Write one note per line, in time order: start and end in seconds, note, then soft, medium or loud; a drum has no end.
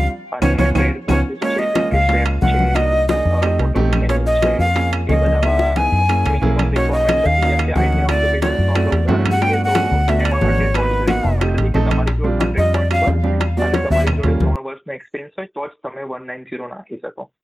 0.42 0.54 C#2 medium
0.42 0.52 B3 medium
0.42 0.52 C#4 medium
0.42 0.52 F4 medium
0.42 0.53 C#5 medium
0.42 low bongo loud
0.42 high conga medium
0.42 high timbale medium
0.42 claves medium
0.58 0.71 C#2 medium
0.58 0.69 B3 medium
0.58 0.69 C#4 medium
0.58 0.69 F4 medium
0.58 0.69 C#5 medium
0.58 low bongo medium
0.58 high conga loud
0.58 high timbale medium
0.58 claves medium
0.75 0.88 C#2 medium
0.75 0.86 B3 medium
0.75 0.86 C#4 medium
0.75 0.86 F4 loud
0.75 0.86 C#5 medium
0.75 low bongo medium
0.75 high conga medium
0.75 high timbale medium
0.75 claves medium
1.08 1.21 C#2 medium
1.08 1.19 B3 medium
1.08 1.19 C#4 loud
1.08 1.19 F4 medium
1.08 1.20 C#5 medium
1.08 low bongo medium
1.08 high conga medium
1.08 high timbale medium
1.08 claves medium
1.41 1.65 G#3 medium
1.41 1.65 A#3 medium
1.41 1.66 C#4 medium
1.41 1.66 F4 medium
1.41 1.60 C#5 loud
1.41 high bongo medium
1.41 high conga soft
1.41 high timbale medium
1.59 1.92 D#5 medium
1.59 high bongo soft
1.59 high conga soft
1.75 1.99 G#3 medium
1.75 1.99 A#3 medium
1.75 1.99 C#4 medium
1.75 1.99 F4 medium
1.75 high bongo medium
1.75 high conga medium
1.75 high timbale medium
1.75 claves medium
1.92 2.39 C#2 medium
1.92 2.23 F5 loud
1.92 high bongo soft
1.92 high conga soft
2.08 2.32 G#3 medium
2.08 2.32 A#3 medium
2.08 2.32 C#4 medium
2.08 2.33 F4 medium
2.08 high bongo medium
2.08 high conga soft
2.08 high timbale medium
2.25 high bongo soft
2.25 high conga soft
2.25 high timbale medium
2.25 claves medium
2.42 3.20 C2 medium
2.42 2.66 G#3 medium
2.42 2.66 A#3 medium
2.42 2.66 C#4 medium
2.42 2.66 F4 medium
2.42 2.77 F#5 loud
2.42 high bongo soft
2.42 low bongo medium
2.42 high conga medium
2.59 high conga medium
2.74 2.98 A#3 medium
2.74 2.99 D4 medium
2.74 2.99 D#4 medium
2.74 2.99 F#4 medium
2.74 3.08 D#5 loud
2.74 high bongo medium
2.74 high conga soft
2.74 high timbale medium
2.74 claves medium
2.92 high bongo soft
2.92 high conga soft
3.09 3.32 A#3 medium
3.09 3.32 D4 medium
3.09 3.33 D#4 medium
3.09 3.33 G#4 medium
3.09 3.72 D#5 medium
3.09 high bongo medium
3.09 high conga loud
3.09 high timbale medium
3.25 3.57 F2 medium
3.25 high bongo soft
3.25 high conga soft
3.42 3.65 A3 medium
3.42 3.66 C4 medium
3.42 3.66 D#4 medium
3.42 3.66 G4 medium
3.42 high bongo medium
3.42 high conga soft
3.42 high timbale medium
3.42 claves medium
3.59 3.74 C2 medium
3.59 high bongo soft
3.59 high conga soft
3.59 high timbale medium
3.75 4.53 A#1 medium
3.75 3.99 A3 loud
3.75 3.99 C4 medium
3.75 3.99 D#4 medium
3.75 4.00 G4 loud
3.75 high bongo soft
3.75 low bongo medium
3.75 high conga medium
3.93 high conga medium
3.93 high timbale medium
3.93 claves medium
4.08 4.32 A#3 medium
4.08 4.32 C#4 medium
4.08 4.33 F4 medium
4.08 4.33 G#4 medium
4.08 4.15 C#5 medium
4.08 high bongo medium
4.08 high timbale medium
4.26 4.57 D#5 medium
4.26 high bongo soft
4.26 high conga soft
4.42 4.65 A#3 medium
4.42 4.66 C#4 medium
4.42 4.66 F4 medium
4.42 4.66 G#4 medium
4.42 high bongo medium
4.42 high conga medium
4.42 high timbale medium
4.42 claves medium
4.59 5.05 F2 medium
4.59 4.91 F5 loud
4.59 high bongo soft
4.59 high conga soft
4.75 4.99 A#3 medium
4.75 4.99 C#4 medium
4.75 4.99 F4 medium
4.75 4.99 G#4 medium
4.75 high bongo medium
4.75 high conga soft
4.75 high timbale medium
4.92 high bongo soft
4.92 high conga soft
4.92 high timbale medium
4.92 claves medium
5.08 5.87 C#2 medium
5.08 5.32 A#3 medium
5.08 5.32 C#4 medium
5.08 5.32 F4 medium
5.08 5.33 G#4 medium
5.08 5.45 D#5 medium
5.08 high bongo soft
5.08 low bongo medium
5.08 high conga medium
5.26 high conga medium
5.42 5.66 B3 medium
5.42 5.66 D#4 medium
5.42 5.66 E4 medium
5.42 5.66 G#4 medium
5.42 5.78 E5 loud
5.42 high bongo medium
5.42 high conga soft
5.42 high timbale medium
5.42 claves medium
5.59 high bongo medium
5.59 high conga soft
5.76 5.99 B3 medium
5.76 5.99 D#4 medium
5.76 5.99 E4 medium
5.76 6.00 G#4 medium
5.76 6.43 G#5 medium
5.76 high conga medium
5.76 high timbale medium
5.92 6.23 F#2 medium
5.92 high conga soft
6.08 6.32 A#3 medium
6.08 6.32 C#4 medium
6.08 6.32 E4 medium
6.08 6.33 G#4 medium
6.08 low bongo medium
6.08 high conga soft
6.08 high timbale medium
6.08 claves medium
6.25 6.41 C#2 medium
6.25 low bongo medium
6.25 high conga soft
6.25 high timbale medium
6.42 7.20 B1 medium
6.42 6.65 A#3 loud
6.42 6.65 C#4 medium
6.42 6.66 E4 medium
6.42 6.66 G#4 loud
6.42 high conga medium
6.59 low bongo medium
6.59 high conga medium
6.59 high timbale medium
6.59 claves medium
6.75 6.99 A#3 medium
6.75 6.99 C#4 medium
6.75 6.99 D#4 medium
6.75 6.99 F#4 medium
6.75 6.91 C#5 medium
6.75 high bongo medium
6.75 high conga soft
6.75 high timbale medium
6.92 7.27 D#5 medium
6.92 high bongo soft
6.92 high conga soft
7.08 7.32 A#3 medium
7.08 7.32 C#4 medium
7.08 7.32 D#4 medium
7.08 7.32 G#4 medium
7.08 high bongo medium
7.08 high conga loud
7.08 high timbale loud
7.08 claves medium
7.25 7.72 D#2 medium
7.25 7.59 F5 loud
7.25 high bongo soft
7.25 high conga soft
7.42 7.65 A#3 medium
7.42 7.66 C#4 medium
7.42 7.66 D#4 medium
7.42 7.66 F#4 medium
7.42 high bongo medium
7.42 high conga soft
7.42 high timbale medium
7.59 high bongo soft
7.59 high conga soft
7.59 high timbale medium
7.59 claves medium
7.75 8.53 D2 medium
7.75 7.99 A#3 medium
7.75 7.99 C#4 medium
7.75 7.99 D#4 medium
7.75 7.99 F#4 medium
7.75 8.07 F#5 medium
7.75 high bongo soft
7.75 low bongo medium
7.75 high conga medium
7.92 high conga medium
8.09 8.32 A3 medium
8.09 8.32 C4 medium
8.09 8.32 E4 medium
8.09 8.33 F#4 medium
8.09 8.40 D5 loud
8.09 high bongo medium
8.09 high conga soft
8.09 high timbale medium
8.09 claves medium
8.26 high bongo soft
8.26 high conga soft
8.42 8.65 A3 medium
8.42 8.65 C4 medium
8.42 8.65 E4 medium
8.42 8.66 F#4 medium
8.42 9.05 D5 medium
8.42 high bongo medium
8.42 high conga loud
8.42 high timbale medium
8.59 8.90 F#2 medium
8.59 high bongo soft
8.59 high conga soft
8.75 8.98 A3 medium
8.75 8.99 C4 medium
8.75 8.99 E4 medium
8.75 8.99 F#4 medium
8.75 high bongo medium
8.75 high conga soft
8.75 high timbale medium
8.75 claves medium
8.92 9.07 E2 medium
8.92 high bongo soft
8.92 high conga soft
8.92 high timbale medium
9.08 9.86 G2 loud
9.08 9.31 A3 loud
9.08 9.32 C4 medium
9.08 9.32 E4 medium
9.08 9.32 F#4 loud
9.08 high bongo soft
9.08 low bongo medium
9.08 high conga medium
9.08 low timbale medium
9.26 high conga medium
9.26 high timbale medium
9.26 claves medium
9.31 9.44 F#5 loud
9.41 9.65 A3 medium
9.41 9.65 B3 medium
9.41 9.65 D4 medium
9.41 9.65 F#4 medium
9.41 9.55 G5 loud
9.41 high bongo medium
9.41 high conga soft
9.41 high timbale medium
9.53 9.64 F#5 medium
9.59 high bongo soft
9.59 high conga soft
9.64 10.11 F#5 loud
9.74 9.98 A3 medium
9.74 9.98 B3 medium
9.74 9.98 D4 medium
9.74 9.98 F#4 medium
9.74 high bongo medium
9.74 high conga loud
9.74 high timbale medium
9.74 claves medium
9.91 10.38 D2 medium
9.91 high bongo soft
9.91 high conga soft
10.08 10.31 A3 medium
10.08 10.31 B3 medium
10.08 10.32 D4 medium
10.08 10.32 F#4 medium
10.08 10.21 E5 medium
10.08 high bongo medium
10.08 high conga soft
10.08 high timbale medium
10.20 10.33 D5 medium
10.25 high bongo soft
10.25 high conga soft
10.25 high timbale medium
10.25 claves medium
10.32 10.78 C#5 medium
10.41 11.19 G#1 medium
10.41 10.65 A3 medium
10.41 10.65 B3 medium
10.41 10.65 D4 medium
10.41 10.65 F#4 medium
10.41 high bongo soft
10.41 low bongo medium
10.41 high conga medium
10.41 low timbale medium
10.58 high conga medium
10.74 10.98 A#3 medium
10.74 10.98 B3 medium
10.74 10.98 D#4 medium
10.74 10.98 F#4 medium
10.74 11.08 B4 loud
10.74 high bongo medium
10.74 high conga soft
10.74 high timbale loud
10.74 claves medium
10.91 high bongo soft
10.91 high conga soft
11.07 11.31 A#3 medium
11.07 11.31 B3 medium
11.07 11.31 D#4 medium
11.07 11.32 F#4 medium
11.07 11.39 F#5 medium
11.07 high bongo medium
11.07 high conga loud
11.07 high timbale medium
11.24 11.55 F1 medium
11.24 high bongo soft
11.24 high conga soft
11.41 11.64 A3 medium
11.41 11.64 C4 medium
11.41 11.65 D#4 medium
11.41 11.65 G4 medium
11.41 high bongo medium
11.41 high conga soft
11.41 high timbale medium
11.41 claves medium
11.58 11.73 A1 medium
11.58 low bongo medium
11.58 high conga soft
11.58 high timbale medium
11.74 12.52 A#1 medium
11.74 11.98 A3 loud
11.74 11.98 C4 medium
11.74 11.98 D#4 medium
11.74 11.98 A4 loud
11.74 low bongo medium
11.74 high conga medium
11.91 low bongo medium
11.91 high conga medium
11.91 high timbale medium
11.91 claves medium
12.07 high bongo medium
12.07 high conga soft
12.07 high timbale medium
12.24 12.47 G3 medium
12.24 12.47 C4 medium
12.24 12.48 D4 medium
12.24 12.48 F4 medium
12.24 high bongo soft
12.24 high conga soft
12.40 high bongo medium
12.40 high conga medium
12.40 high timbale medium
12.40 claves medium
12.57 13.04 F2 medium
12.57 12.81 G3 medium
12.57 12.81 C4 medium
12.57 12.81 D4 medium
12.57 12.81 F4 medium
12.57 12.77 D#5 medium
12.57 high bongo soft
12.57 high conga soft
12.74 12.91 D5 medium
12.74 high bongo medium
12.74 high conga soft
12.74 high timbale medium
12.90 13.14 G3 medium
12.90 13.14 C4 medium
12.90 13.14 D4 medium
12.90 13.15 F4 medium
12.90 13.07 F5 loud
12.90 high bongo soft
12.90 high conga soft
12.90 high timbale medium
12.90 claves medium
13.07 13.85 E2 medium
13.07 high bongo soft
13.07 low bongo medium
13.07 high conga medium
13.07 low timbale medium
13.23 13.40 G3 medium
13.23 13.40 C4 medium
13.23 13.41 D4 medium
13.23 13.41 G4 medium
13.23 high conga medium
13.40 high bongo medium
13.40 high conga soft
13.40 high timbale medium
13.40 claves medium
13.57 13.80 G3 medium
13.57 13.80 B3 medium
13.57 13.81 D4 medium
13.57 13.81 F#4 medium
13.57 13.76 D5 medium
13.57 high bongo soft
13.57 high conga soft
13.74 13.90 C#5 medium
13.74 high bongo medium
13.74 high conga loud
13.74 high timbale medium
13.90 14.21 D#2 medium
13.90 14.07 G3 medium
13.90 14.07 B3 medium
13.90 14.07 D4 medium
13.90 14.07 F#4 medium
13.90 14.01 E5 loud
13.90 high bongo soft
13.90 high conga soft
14.07 high bongo medium
14.07 high conga soft
14.07 low conga medium
14.07 high timbale loud
14.07 claves medium
14.23 14.39 D#2 medium
14.23 14.47 G3 medium
14.23 14.47 A#3 medium
14.23 14.47 C#4 medium
14.23 14.47 F4 medium
14.23 high bongo soft
14.23 high conga soft
14.23 low conga medium
14.23 high timbale medium
14.40 14.56 D2 medium
14.40 high bongo soft
14.40 low bongo medium
14.40 high conga medium